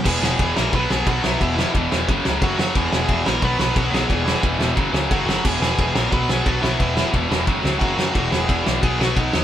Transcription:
<<
  \new Staff \with { instrumentName = "Lead electric guitar" } { \time 4/4 \key e \lydian \tempo 4 = 178 <gis' gis''>8 <gis' gis''>4 <ais' ais''>8 <b' b''>8 <gis' gis''>8 <fis' fis''>8 <e' e''>8~ | <e' e''>4 r2 <fis' fis''>8 <fis' fis''>8 | <gis' gis''>8 <gis' gis''>4 <ais' ais''>8 <b' b''>8 <b' b''>8 <fis' fis''>8 <gis' gis''>8~ | <gis' gis''>4 r2 <fis' fis''>8 <fis' fis''>8 |
<gis' gis''>8 <gis' gis''>4 <ais' ais''>8 <b' b''>8 <gis' gis''>8 <fis' fis''>8 <e' e''>8~ | <e' e''>4 r2 <fis' fis''>8 <fis' fis''>8~ | <fis' fis''>8 <gis' gis''>4 r8 <gis' gis''>8 <fis' fis''>8 <dis' dis''>8 <dis' dis''>8 | }
  \new Staff \with { instrumentName = "Distorted electric guitar" } { \clef bass \time 4/4 \key e \lydian <e, b, e>8 <e, b, e>8 <e, b, e>8 <e, b, e>8 <b, fis b>8 <b, fis b>8 <b, fis b>8 <b, fis b>8 | <e, b, e>8 <e, b, e>8 <e, b, e>8 <e, b, e>8 <fis, cis fis>8 <fis, cis fis>8 <fis, cis fis>8 <fis, cis fis>8 | <e, b, e>8 <e, b, e>8 <e, b, e>8 <e, b, e>8 <b, fis b>8 <b, fis b>8 <b, fis b>8 <b, fis b>8 | <e, b, e>8 <e, b, e>8 <e, b, e>8 <e, b, e>8 <fis, cis fis>8 <fis, cis fis>8 <fis, cis fis>8 <fis, cis fis>8 |
<e, b, e>8 <e, b, e>8 <e, b, e>8 <e, b, e>8 <b, fis b>8 <b, fis b>8 <b, fis b>8 <b, fis b>8 | <e, b, e>8 <e, b, e>8 <e, b, e>8 <e, b, e>8 <fis, cis fis>8 <fis, cis fis>8 <fis, cis fis>8 <fis, cis fis>8 | <e, b, e>8 <e, b, e>8 <e, b, e>8 <e, b, e>8 <b, fis b>8 <b, fis b>8 <b, fis b>8 <b, fis b>8 | }
  \new Staff \with { instrumentName = "Picked electric bass" } { \clef bass \time 4/4 \key e \lydian e,,8 e,,8 e,,8 ais,,8 b,,8 b,,8 b,,8 b,,8 | e,,4 e,,8 e,,8 fis,,8 cis,8 fis,,8 fis,8 | e,,8 e,,8 e,,8 ais,,8 b,,8 b,,8 b,,8 b,,8 | e,,4 e,,8 e,,8 fis,,8 cis,8 fis,,8 fis,,8 |
e,,8 e,,8 e,,8 ais,,8 b,,8 b,,8 b,,8 b,,8 | e,,4 e,,8 e,,8 fis,,8 cis,8 fis,,8 fis,8 | e,,8 e,,8 e,,8 b,,8 b,,8 b,,8 b,,8 dis,8 | }
  \new DrumStaff \with { instrumentName = "Drums" } \drummode { \time 4/4 <cymc bd>8 sn8 <bd cymr>8 sn8 <bd cymr>8 sn8 <bd cymr>8 sn8 | <bd cymr>8 sn8 <bd cymr>8 sn8 <bd cymr>8 sn8 <bd cymr>8 sn8 | <bd cymr>8 sn8 <bd cymr>8 sn8 <bd cymr>8 sn8 <bd cymr>8 sn8 | <bd cymr>8 sn8 <bd cymr>8 sn8 <bd cymr>8 sn8 <bd cymr>8 sn8 |
<cymc bd>8 sn8 <bd cymr>8 sn8 <bd cymr>8 sn8 <bd cymr>8 sn8 | <bd cymr>8 sn8 <bd cymr>8 sn8 <bd cymr>8 sn8 <bd cymr>8 sn8 | <bd cymr>8 sn8 <bd cymr>8 sn8 <bd cymr>8 sn8 <bd cymr>8 sn8 | }
>>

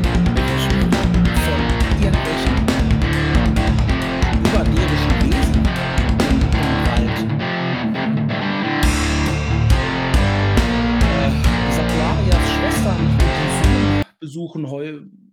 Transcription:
<<
  \new Staff \with { instrumentName = "Distorted electric guitar" } { \clef bass \time 4/4 \key d \minor \tempo 4 = 137 <bes, f>16 <bes, f>16 <bes, f>16 <c g c'>8. <c g>16 <bes, f>16 <c g>16 <bes, f>16 <bes, f>16 <bes, f>16 <ees bes ees'>8 <bes, f bes>8 | <d, a,>16 <d, a,>16 <d, a,>16 <f, c f>8. <e, b,>16 <d, a,>16 <f, c>16 <d, a,>16 <d, a,>16 <d, a, d>8. <bes, f>16 <d, a,>16 | <d, a,>16 <d, a,>16 <d, a,>16 <f, c f>8. <e, b,>16 <d, a,>16 <f, c>16 <d, a,>16 <d, a,>16 <d, a, d>8. <bes, f>16 <d, a,>16 | <d, a,>16 <d, a,>16 <d, a,>16 <f, c f>8. <e, b,>16 <d, a,>16 <f, c>16 <d, a,>16 <d, a,>16 <d, a, d>8. <bes, f>16 <d, a,>16 |
<d, a,>16 <d, a,>16 <d, a,>16 <f, c f>8. <e, b,>16 <d, a,>16 <f, c>16 <d, a,>16 <d, a,>16 <d, a,>16 <g, d g>8 <d, a, d>8 | <d, a, d>4 <d, a,>8 <d, a,>8 <f, c f>4 <g, d g>4 | <bes, f bes>4 <a, e a>8 <d, a,>8 <bes, f bes>4. <d, a,>8 | <d, a, d>4 <d, a,>8 <d, a,>8 <f, c f>4 <g, d g>4 | }
  \new Staff \with { instrumentName = "Picked electric bass" } { \clef bass \time 4/4 \key d \minor bes,,16 bes,,16 bes,,16 c,8. c,16 bes,,16 c,16 bes,,16 bes,,16 bes,,16 ees,8 bes,,8 | d,,16 d,,16 d,,16 f,,8. e,,16 d,,16 f,,16 d,,16 d,,16 d,,8. bes,,16 d,,16 | d,,16 d,,16 d,,16 f,,8. e,,16 d,,16 f,,16 d,,16 d,,16 d,,8. bes,,16 d,,16 | d,,16 d,,16 d,,16 f,,8. e,,16 d,,16 f,,16 d,,16 d,,16 d,,8. bes,,16 d,,16 |
r1 | d,,4 d,,8 d,,8 f,,4 g,,4 | bes,,4 a,,8 d,,8 bes,,4. d,,8 | d,,4 d,,8 d,,8 f,,4 g,,4 | }
  \new DrumStaff \with { instrumentName = "Drums" } \drummode { \time 4/4 <cymc bd>16 bd16 bd16 bd16 cymc8 bd16 bd16 <cymc sn>16 bd16 bd16 bd16 <cymc bd>8 tommh16 bd16 | <cymc bd>16 bd16 bd16 bd16 cymc8 bd16 bd16 <cymc sn>16 bd16 bd16 bd16 cymc8 bd16 bd16 | <cymc bd>16 bd16 bd16 bd16 cymc8 bd16 bd16 <cymc sn>16 bd16 bd16 bd16 cymc8 bd16 bd16 | <cymc bd>16 bd16 bd16 bd16 cymc8 bd16 bd16 <cymc sn>16 bd16 bd16 bd16 cymc8 bd16 bd16 |
r4 r4 r4 r4 | <cymc bd>4 cymc4 <cymc bd>4 <cymc bd>4 | <cymc bd sn>4 <cymc bd>4 <cymc bd>4 cymc4 | <cymc bd>4 cymc4 <cymc bd>4 <cymc bd>4 | }
>>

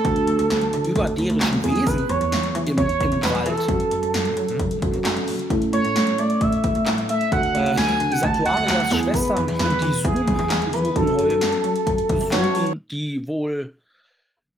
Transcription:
<<
  \new Staff \with { instrumentName = "Analog synth lead" } { \time 4/4 \key fis \minor \tempo 4 = 132 a'2~ a'8 r4 gis'8 | b'8 cis''4 r8 cis''4 b'8 a'8~ | a'2~ a'8 r4. | r8 cis''4 d''8 e''4 r8 e''8 |
fis''4 gis''8. fis''16 a''8 fis''4 gis'8 | b'4 b'4 gis'4. b'8 | a'2. cis''4 | }
  \new Staff \with { instrumentName = "FM electric piano" } { \time 4/4 \key fis \minor << { r1 | r1 | r1 | r1 |
r1 | r1 | r2 r8 e''8 fis''16 a''8. | } \\ { <d' fis' a'>2.~ <d' fis' a'>8 <b e' gis'>8~ | <b e' gis'>2.~ <b e' gis'>8 r8 | <cis' fis' a'>2~ <cis' fis' a'>8 <cis' fis' a'>4. | <cis' e' a'>1 |
<d' fis' a'>2.~ <d' fis' a'>8 <b e' gis'>8~ | <b e' gis'>2~ <b e' gis'>8 <b e' gis'>4. | <cis' fis' a'>2. <cis' fis' b'>4 | } >> }
  \new Staff \with { instrumentName = "Cello" } { \clef bass \time 4/4 \key fis \minor d,16 r16 d,16 d,16 d,16 r16 d16 r16 d,16 r16 d,16 d,16 d,16 r16 e,8~ | e,16 r16 e,16 e,16 e,16 r16 e16 r16 e,16 r16 e,16 e,16 e,16 r16 e16 r16 | fis,16 r16 fis,16 fis,16 fis,16 r16 fis16 r16 fis,16 r16 fis,16 fis,16 fis,16 r16 fis16 r16 | a,16 r16 a,16 a,16 a,16 r16 a16 r16 a,16 r16 a,16 a,16 a,16 r16 a16 r16 |
d,16 r16 d,16 d,16 d,16 r16 d16 r16 d,16 r16 d,16 d,16 d,16 r16 e,8~ | e,16 r16 e,16 e,16 e,16 r16 e16 r16 e,16 r16 e,16 e,16 e,16 r16 e16 r16 | fis,16 r16 fis,16 fis,16 fis,16 r16 fis16 r16 fis,16 r16 fis,16 fis,16 fis,16 r16 fis16 r16 | }
  \new DrumStaff \with { instrumentName = "Drums" } \drummode { \time 4/4 <hh bd>16 hh16 hh16 hh16 <hh sn>16 hh16 hh16 hh16 <hh bd>16 hh16 hh16 hh16 <hc hh sn>16 hh16 hh16 hh16 | <hh bd>16 hh16 hh16 hh16 <hh sn>16 hh16 hh16 hh16 <hh bd>16 hh16 <hh bd>16 hh16 <hc hh sn>16 hh16 hh16 hh16 | <hh bd>16 hh16 hh16 hh16 <hh sn>16 hh16 hh16 hh16 <hh bd>16 hh16 <hh bd>16 hh16 <hc hh sn>16 hh16 hho16 hh16 | <hh bd>16 hh16 hh16 hh16 <hh sn>16 hh16 hh16 hh16 <hh bd>16 hh16 <hh bd>16 hh16 <hc hh sn>16 hh16 hh16 hh16 |
<hh bd>16 hh16 hh16 hh16 <hh sn>16 hh16 hh16 hh16 <hh bd>16 hh16 hh16 hh16 <hc hh sn>16 hh16 hh16 hh16 | <hh bd>16 hh16 hh16 hh16 <hh sn>16 hh16 hh16 hh16 <hh bd>16 hh16 <hh bd>16 hh16 <hc hh sn>16 hh16 hh16 hh16 | <hh bd>16 hh16 hh16 hh16 <hh sn>16 hh16 hh16 hh16 <hh bd>16 hh16 <hh bd>16 hh16 <hc hh sn>16 hh16 hho16 hh16 | }
>>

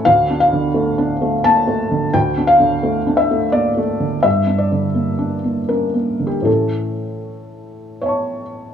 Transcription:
<<
  \new Staff \with { instrumentName = "Felt piano" } { \time 3/4 \key d \minor \tempo 4 = 85 f''8 f''4. a''4 | g''8 f''4 e''8 d''4 | e''8 d''4. bes'8. g'16 | a'2 <cis'' e'' a'' cis'''>4 | }
  \new Staff \with { instrumentName = "Felt piano" } { \time 3/4 \key d \minor \tuplet 3/2 { d,8 d'8 d8 a8 d'8 a8 bes8 a8 d8 } | \tuplet 3/2 { d,8 d'8 d8 a8 d'8 a8 bes8 a8 d8 } | \tuplet 3/2 { g,8 d'8 d8 bes8 d'8 bes8 cis'8 bes8 d8 } | <a, e a cis'>2. | }
>>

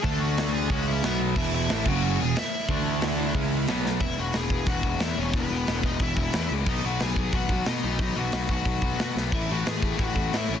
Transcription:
<<
  \new Staff \with { instrumentName = "Lead electric guitar" } { \time 4/4 \key e \major \tempo 4 = 181 <a' a''>8 <fis' fis''>4 <gis' gis''>8 <fis' fis''>8 <e' e''>4 r8 | <e' e''>8 <e' e''>4 <fis' fis''>4 <gis' gis''>8 <e' e''>4~ | <e' e''>2. r4 | <e' e''>8 <fis' fis''>8 <gis' gis''>4 <fis' fis''>4 <e' e''>8 <cis' cis''>8 |
<b b'>4. <dis' dis''>8 <e' e''>4. r8 | <dis' dis''>8 <fis' fis''>8 <gis' gis''>4 <fis' fis''>4 <dis' dis''>4 | <dis' dis''>8 <fis' fis''>4 <fis' fis''>2 r8 | <e' e''>8 <fis' fis''>8 <gis' gis''>4 <fis' fis''>4 <e' e''>8 <cis' cis''>8 | }
  \new Staff \with { instrumentName = "Distorted electric guitar" } { \clef bass \time 4/4 \key e \major <d a d'>2 <cis gis cis'>4 <b, fis b>4 | <e, b, e>4 <a, e a>8 <fis, cis fis>4 <e, b,>8 r4 | <d a d'>2 <cis gis cis'>4 <b, fis b>4 | r1 |
r1 | r1 | r1 | r1 | }
  \new Staff \with { instrumentName = "Overdriven electric guitar" } { \clef bass \time 4/4 \key e \major <d a d'>2 <cis gis cis'>4 <b, fis b>4 | <e, b, e>4 <a, e a>8 <fis, cis fis>4 <e, b,>8 r4 | <d a d'>2 <cis gis cis'>4 <b, fis b>4 | <e, b, e>8 <e, b, e>8 <e, b, e>8 <e, b, e>8 <e, b, e>8 <e, b, e>8 <e, b, e>8 <e, b, e>8 |
<e, b, e>8 <e, b, e>8 <e, b, e>8 <e, b, e>8 <e, b, e>8 <e, b, e>8 <e, b, e>8 <e, b, e>8 | <b, fis b>8 <b, fis b>8 <b, fis b>8 <b, fis b>8 <b, fis b>8 <b, fis b>8 <b, fis b>8 <b, fis b>8 | <b, fis b>8 <b, fis b>8 <b, fis b>8 <b, fis b>8 <b, fis b>8 <b, fis b>8 <b, fis b>8 <b, fis b>8 | <a, e a>8 <a, e a>8 <a, e a>8 <a, e a>8 <a, e a>8 <a, e a>8 <a, e a>8 <a, e a>8 | }
  \new Staff \with { instrumentName = "Overdriven electric guitar" } { \clef bass \time 4/4 \key e \major <d a d'>2 <cis gis cis'>4 <b, fis b>4 | <e, b, e>4 <a, e a>8 <fis, cis fis>4 <e, b,>8 r4 | <d a d'>2 <cis gis cis'>4 <b, fis b>4 | r1 |
r1 | r1 | r1 | r1 | }
  \new Staff \with { instrumentName = "Picked electric bass" } { \clef bass \time 4/4 \key e \major d,2 cis,4 b,,4 | e,,4 a,,8 fis,,4 e,,8 r4 | d,2 cis,4 b,,4 | e,,8 e,,8 e,,4 e,,8 e,,8 e,8 e,,8 |
e,,8 e,,8 e,,8 e,,8 e,,8 e,,8 e,8 cis,8 | b,,8 b,,8 b,,4 b,,8 b,,8 b,8 b,,8 | b,,8 b,,8 b,,8 b,,8 b,,8 b,,8 b,8 b,,8 | a,,8 a,,8 a,,4 a,,8 a,,8 a,8 a,,8 | }
  \new DrumStaff \with { instrumentName = "Drums" } \drummode { \time 4/4 <hho bd>4 <hho sn>4 <hho bd>4 <hho sn>4 | <cymc bd>4 <hho sn>8 <cymc bd>8 r4 <hho sn>4 | <hho bd>4 <hho sn>4 bd4 <hho sn>8 sn8 | <hho bd>4 <hho sn>8 bd8 <hho bd>8 bd8 <hho sn>4 |
<hho bd>4 <hho sn>8 bd8 <hho bd>8 bd8 <hho sn>4 | <cymc bd>4 <hho sn>8 bd8 <hho bd>8 bd8 <hho sn>4 | <hho bd>4 <hho sn>8 bd8 <hho bd>8 bd8 <hho sn>8 sn8 | <cymc bd>4 <hho sn>8 bd8 <hho bd>8 bd8 <hho sn>4 | }
>>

